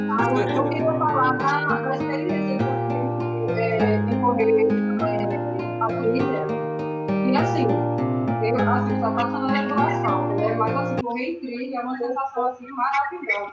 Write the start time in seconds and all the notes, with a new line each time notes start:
Already playing: G#2 G#3 C4 D#4 G#4
0.18 A#2 G4
0.49 D4
0.79 C3
1.08 D3
1.39 D#3 G4
1.69 A#3
2.00 D#4
2.29 G3
2.59 A#2 G4
2.90 D4
3.20 F4
3.48 F3
3.80 G#2 G#4
4.12 C4
4.40 D#4
4.70 G#3
4.99 A#2, muted nylon-string guitar stroke
5.30 D4
5.59 F4
5.89 F3
6.19 D#3 G4
6.49 A#3
6.79 D#4
7.08 G3
7.38 A#2 G4
7.69 D4
7.98 C3
8.27 A#2
8.58 G#2 G#4
8.89 C4
9.19 D#4
9.48 G#3
9.77 A#2 G4
10.08 D4
10.38 F4
10.67 F3
10.97 D#3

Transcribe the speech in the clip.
Ah, eu queria falar da, experiência que eu tive é, em correr é, a trilha. E assim, eu assim, sou apaixonada por asfalto, né? Mas assim, correr em trilha é uma sensação assim, maravilhosa.